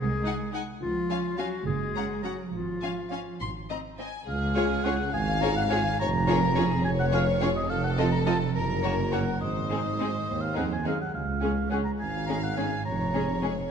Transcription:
Already playing: C2 G#3 G#4
0.23 D#4 F#5 G#5
0.52 D#4 F#5 G#5
0.80 C#2 F3 F4
1.09 C#4 F5 G#5
1.37 F#3 C#4 F#4 F5 G#5
1.66 F#1 G#3 G#4
1.95 C#4 F#5 A#5
2.24 F#3 C#4 F#4 F#5 A#5
2.53 G#1 F3 F4
2.82 C#4 F5 G#5
3.11 C#4 F5 G#5
3.40 G#1 C6
3.69 C4 D#5 A#5
3.99 C4 D#5 G#5
4.27 C#2 G#4 F5
4.56 C#4 F4 G#4 C#5
4.84 C#4 F4 G#4 C#5 F#5
5.12 G#1 G#2 F5 G#5
5.41 C#4 F4 G#4 C#5 A#5
5.57 F#5
5.69 C#4 F4 G#4 C#5 G#5
5.99 F1 F2 C#5 A#5
6.28 C#4 F4 G#4 A#4 C#5
6.56 C#4 F4 G#4 C#5
6.85 F1 F2 C#5 G#5
7.00 F#5
7.12 C#4 F4 G#4 C#5 F5
7.41 C#4 F4 G#4 C#5
7.56 D#5
7.69 F1 F2 A4 F5
7.84 F#5
7.98 C4 F4 A4 D#5 A5
8.12 A#5
8.25 C4 F4 A4 D#5 A5
8.55 F#1 F#2 A#4 A#5
8.84 A#3 C#4 F#4 C#5
9.12 A#3 C#4 F#4 C#5 F#5
9.41 G#1 G#2 C5 D#5
9.70 G#3 C4 D#4 G#4
10.00 G#3 C4 D#4 G#4
10.28 D#2
10.42 F5
10.56 F2 G#3 C4 D#4 G#4 F#5
10.73 G#5
10.85 F#2 G#3 C4 D#4 G#4 F5
11.01 F#5
11.14 C#2 F5
11.42 G#3 C#4 G#4
11.71 G#3 C#4 G#4 F#5
11.85 A#5
11.99 G#1 G#2 F5 G#5
12.27 G#3 C#4 G#4 A#5
12.43 F#5
12.57 G#3 C#4 G#4 G#5
12.85 F1 F2 C#5 A#5
13.13 G#3 C#4 G#4
13.42 G#3 C#4 G#4

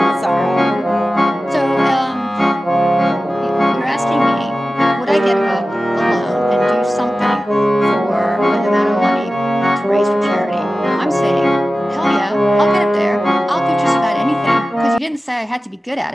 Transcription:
Already playing: G#2 D#3 F3 F#3 G#3
0.00 C#4
0.10 C#3 F3
0.23 C#3 F3 G#3
0.40 F#3 A#3
0.55 F3 G#3 C#4
0.68 G#3 C4
0.83 G#2 F3 G#3
0.99 F3 G#3
1.16 F3 G#3 C#4
1.30 D#3 F#3
1.43 C#3
1.49 F3
1.77 F3 G#3 C#4
2.06 G#2
2.38 F3 G#3 C#4
2.65 C#3 F3 G#3
2.98 F3 G#3 C#4
3.10 D#3 F#3
3.25 G#2 C#3 F3
3.59 F3 G#3 C#4
3.70 C3 D#3
3.85 A#2 C#3
3.89 C#3
4.19 F3 A#3 C#4
4.49 C#3
4.78 F3 A#3 C#4
5.06 D#3 G3 A#3
5.38 D#3 G3 A#3
5.47 F3 G#3
5.61 G3
5.65 A#2 D#3
5.98 D#3 G3 A#3
6.08 C#3 F3
6.24 B2 D#3
6.28 G#2
6.60 D#3 G#3 B3
6.88 G#2
7.20 D#3 G#3 B3
7.48 C#3 G#3 C#4
7.80 F3 G#3 C#4
7.90 F#3 A#3
8.06 G#2 F3 G#3
8.37 F3 G#3 C4
8.42 G#3 C#4
8.51 A#3 C#4
8.63 G#3 C#4
8.70 F#2
8.94 F#3 A#3
9.01 F#3 A#3 C#4
9.23 A#3 C#4
9.30 C#3
9.61 F#3 A#3 C#4
9.83 G#3 C#4
9.91 G#2
10.21 D#3 G#3 C#4
10.29 F#3 A#3
10.45 F3 G#3
10.51 G#2
10.60 D#3
10.64 F#3
10.76 D#3
10.80 D#3 F#3 G#3 C4
11.06 C#3 F3
11.12 C#3
11.42 F3 G#3 C#4
11.72 G#2
12.03 F3 G#3 C#4
12.30 C#3 G#3
12.64 F3 G#3 C#4
12.92 G#2
13.20 F3 F#3 G#3
13.25 C#4
13.51 C#3 F3
13.83 F3 A#3 C#4
14.13 C#3
14.45 F3 A#3 C#4
14.72 D#3 A#3

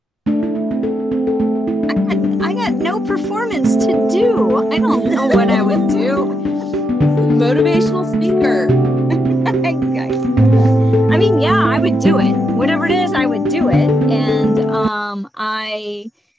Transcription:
0.26 A3 D4
0.43 E4
0.71 C4
0.83 A4
1.12 C4
1.27 A4
1.40 A3
1.67 E4
1.83 D4
1.96 G3
2.11 G4
2.24 D4
2.40 G4
2.67 B3
2.81 G4
3.09 D4
3.24 G4
3.52 C4
3.64 A3 C4
3.81 A4
3.94 C4
4.22 A4
4.37 A3
4.50 A4
4.78 A3
4.93 E4
5.06 C4
5.33 G3 G4
5.49 B3
5.76 E4
5.89 D4
6.17 G4
6.45 D4
6.74 G4
6.89 B3
7.01 D3 D4
7.17 A4
7.30 D4
7.58 A4
7.74 A3
7.86 A4
8.14 A3
8.29 F#4
8.42 D4
8.69 C3 G4
8.85 C4
9.13 E4
9.25 C4
9.54 G4
9.82 C4
10.09 G4
10.24 B3
10.37 A2 C4
10.53 A4
10.65 C4
10.93 A4
11.09 A3
11.22 A4
11.50 A3
11.65 E4
11.78 C4
12.05 G3 G4
12.21 B3
12.48 E4
12.62 D4
12.89 G4
13.18 D4
13.46 G4
13.61 B3
13.73 D3 D4
13.89 A4
14.01 C4
14.29 A4
14.44 A3
14.57 A4
14.85 A3

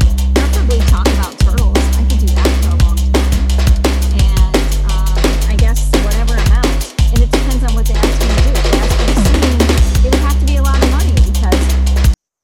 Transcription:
0.01 C2, kick, closed hi-hat
0.10 cabasa
0.18 closed hi-hat, cabasa
0.36 snare, closed hi-hat
0.45 cabasa
0.53 snare, closed hi-hat, open hi-hat, cabasa
0.70 closed hi-hat
0.80 snare, cabasa
0.88 kick, closed hi-hat, cabasa
0.97 closed hi-hat
1.05 snare, closed hi-hat
1.15 closed hi-hat, cabasa
1.23 closed hi-hat, open hi-hat, cabasa
1.32 closed hi-hat
1.40 C2, kick, closed hi-hat
1.50 cabasa
1.58 kick, closed hi-hat, cabasa
1.75 snare, closed hi-hat
1.84 cabasa
1.93 closed hi-hat, open hi-hat, cabasa
2.10 closed hi-hat
2.19 cabasa
2.28 closed hi-hat, cabasa
2.36 snare, closed hi-hat
2.45 snare, closed hi-hat
2.54 snare, closed hi-hat, cabasa
2.62 D#2, closed hi-hat, open hi-hat, cabasa
2.71 closed hi-hat
2.80 C2, kick, closed hi-hat
2.89 cabasa
2.97 closed hi-hat, cabasa
3.14 snare, closed hi-hat
3.24 cabasa
3.32 kick, snare, closed hi-hat, open hi-hat, cabasa
3.49 closed hi-hat
3.58 snare, cabasa
3.67 C2, kick, closed hi-hat, cabasa
3.76 closed hi-hat
3.84 snare, closed hi-hat
3.93 closed hi-hat, cabasa
4.02 closed hi-hat, open hi-hat, cabasa
4.11 closed hi-hat
4.19 G1, kick, closed hi-hat
4.28 cabasa
4.37 kick, closed hi-hat, cabasa
4.54 snare, closed hi-hat
4.63 cabasa
4.71 closed hi-hat, open hi-hat, cabasa
4.89 closed hi-hat
4.98 cabasa
5.06 closed hi-hat, cabasa
5.15 snare, closed hi-hat
5.24 snare, closed hi-hat
5.33 snare, closed hi-hat, cabasa
5.41 A#1, closed hi-hat, open hi-hat, cabasa
5.50 closed hi-hat
5.59 G1, kick, closed hi-hat
5.68 cabasa
5.76 closed hi-hat, cabasa
5.93 snare, closed hi-hat
6.03 cabasa
6.11 snare, closed hi-hat, open hi-hat, cabasa
6.27 closed hi-hat
6.37 snare, cabasa
6.46 kick, closed hi-hat, cabasa
6.55 closed hi-hat
6.63 snare, closed hi-hat
6.72 closed hi-hat, cabasa
6.81 closed hi-hat, open hi-hat, cabasa
6.90 closed hi-hat
6.99 G1, kick, closed hi-hat
7.07 cabasa
7.16 kick, closed hi-hat, cabasa
7.33 snare, closed hi-hat
7.42 cabasa
7.50 closed hi-hat, open hi-hat, cabasa
7.68 closed hi-hat
7.77 cabasa
7.86 closed hi-hat, cabasa
7.94 snare, closed hi-hat
8.03 snare, closed hi-hat
8.12 snare, closed hi-hat, cabasa
8.20 A#1, snare, closed hi-hat, open hi-hat, cabasa
8.29 snare, closed hi-hat
8.37 G1, kick, snare, closed hi-hat
8.47 cabasa
8.55 snare, closed hi-hat, cabasa
8.64 snare, closed hi-hat
8.72 snare, closed hi-hat
8.82 snare, closed hi-hat, cabasa
8.90 kick, snare, closed hi-hat, open hi-hat, cabasa
8.99 snare, closed hi-hat
9.08 snare, closed hi-hat
9.17 snare, high tom, cabasa
9.25 D2, kick, snare, closed hi-hat, cabasa
9.34 snare, closed hi-hat
9.42 snare, closed hi-hat
9.52 closed hi-hat, cabasa
9.60 snare, closed hi-hat, open hi-hat, cabasa
9.69 snare, closed hi-hat
9.77 C2, kick, closed hi-hat, crash
9.87 cabasa
9.95 kick, closed hi-hat, cabasa
10.13 snare, closed hi-hat
10.22 cabasa
10.29 closed hi-hat, cabasa
10.47 closed hi-hat
10.56 cabasa
10.65 closed hi-hat, cabasa
10.74 snare, closed hi-hat
10.81 snare, closed hi-hat
10.91 snare, closed hi-hat, cabasa
11.00 D#2, closed hi-hat, open hi-hat, cabasa
11.09 closed hi-hat
11.17 C2, kick, closed hi-hat
11.26 cabasa
11.35 closed hi-hat, cabasa
11.44 closed hi-hat
11.52 snare, closed hi-hat
11.61 snare, cabasa
11.68 snare, closed hi-hat, cabasa
11.86 closed hi-hat
11.96 snare, cabasa
12.04 C2, kick, closed hi-hat, cabasa

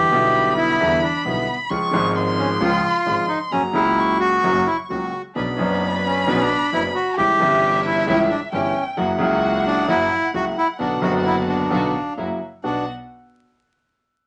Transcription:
Already playing: G4 B5
0.10 B1 B2 D3 G3 B3 E4
0.57 E4
0.80 E2 D3 E3 G3 B3 E4
1.03 D4
1.25 B1 B2 D3 G3 B3 E4
1.70 C#2 C#3 F3 G#3 F4 C#6
1.91 G#1 G#2 C#3 F3 G#3 F4
2.15 C6
2.39 C#4
2.61 C#2 C#3 F3 G#3 F4
3.06 G#1 G#2 C#3 F3 G#3 F4
3.28 D#4
3.52 F#1 F#2 C#3 F#3 A#3 C#4 F#4 A#5
3.73 C#2 C#3 F#3 A#3 E4 F#4
3.99 C#6
4.20 F#4
4.44 F#1 F#2 C#3 F#3 A#3 F#4
4.66 E4
4.90 C#2 C#3 F#3 A#3 F#4
5.35 B1 B2 C#3 F#3 B3 C#4 D4 B4 B5
5.57 F#1 F#2 F#3 B3 C#4 D4 B4
5.61 D4
6.06 C#4
6.27 B1 B2 C#3 F#3 B3 C#4 D4 B4
6.35 C#4
6.41 D4
6.72 F#1 F#2 C#3 F#3 B3 C#4 D4 E4 B4
6.95 F#4
7.17 C#2 C#3 E3 G3 C#4 E4 G4 E5
7.38 G1 G2 C#3 E3 G3 C#4 E4 G4
7.43 E4
7.85 E4
8.07 C#2 C#3 E3 G3 C#4 E4 G4
8.30 D4
8.52 G1 G2 C#3 E3 G3 C#4 E4 G4 G5
8.97 F#1 F#2 C#3 F#3 A#3 E4 F#4 F#5
9.18 C#2 C#3 F#3 A#3 E4 F#4
9.66 D4
9.88 F#1 F#2 C#3 F#3 A#3 E4 F#4
10.33 C#2 C#3 F#3 A#3 E4 F#4
10.58 E4
10.79 B1 B2 D3 F#3 B3 D4 F#4 F#5
11.00 F#1 F#2 D3 F#3 B3 D4 F#4
11.26 E4
11.48 D4
11.70 B1 B2 D3 F#3 B3 D4 F#4 F5
12.17 F#1 F#2 C#3 F#3 A#3 E4 F#4
12.64 B1 B3 D4 F#4 F#5

